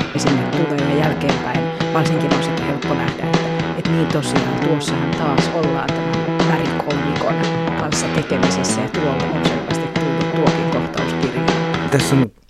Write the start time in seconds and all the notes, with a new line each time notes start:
0.00 kick, ride
0.14 B1
0.27 snare, ride
0.53 D3, snare, ride
0.78 E2, ride
1.04 kick, ride
1.16 E2
1.29 snare, ride
1.55 E3, kick, ride
1.80 E3, kick, ride
2.05 kick, ride
2.18 E3
2.31 snare, ride
2.57 E2, ride
2.82 E2, ride
3.08 kick, snare, ride
3.23 E3
3.33 snare, ride
3.59 E2, kick, ride
3.85 E2, kick, ride
4.10 kick, ride
4.23 B1
4.35 snare, ride
4.62 D3, ride
4.87 E2, ride
5.13 kick, snare, ride
5.25 E2
5.38 snare, ride
5.63 E3, kick, ride
5.88 E3, kick, ride
6.13 kick, ride
6.27 E3
6.39 snare, ride
6.65 E2, snare, ride
6.90 E2, ride
7.16 kick, snare, ride
7.30 E3
7.42 snare
7.55 high tom
7.67 E2, mid tom
7.80 floor tom
7.92 E2, kick, crash, ride
8.18 kick, ride
8.31 F#2
8.43 snare, ride
8.69 A2, snare, ride
8.93 E2, ride
9.20 kick, ride
9.32 E2
9.45 snare, ride
9.70 E3, kick, ride
9.96 E3, kick, ride
10.21 kick, ride
10.33 E3
10.47 snare, ride
10.72 E2, ride
10.97 E2, ride
11.23 kick, snare, ride
11.36 E3
11.48 snare, ride
11.74 E2, kick, ride
11.99 E2, kick, ride